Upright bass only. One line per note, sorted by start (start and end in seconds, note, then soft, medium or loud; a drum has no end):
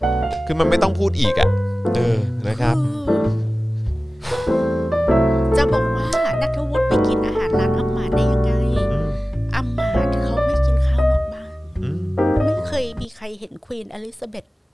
0.00 0.19 B1 medium
0.21 0.80 D2 medium
0.82 1.21 F2 medium
1.23 muted upright bass stroke soft
1.42 2.02 G2 medium
2.03 2.63 B2 medium
2.64 2.84 C3 medium
2.84 3.04 A2 medium
3.05 3.24 G2 medium
3.24 3.84 A2 loud
3.86 4.45 D2 medium
4.46 5.06 E2 medium
5.07 5.66 C2 medium
5.68 6.07 A#1 loud
6.11 muted upright bass stroke soft
6.29 6.88 B1 medium
6.90 7.49 G1 medium
7.51 8.10 E1 medium
8.12 8.70 B1 medium
8.72 9.31 G1 medium
9.33 9.92 A1 medium
9.93 10.52 A#1 medium
10.53 11.13 C2 medium
11.14 11.73 D#2 medium
11.75 12.34 F#2 medium
12.36 12.57 G#2 medium
12.57 12.76 F2 medium
12.77 12.96 D#2 medium
12.97 13.05 G2 medium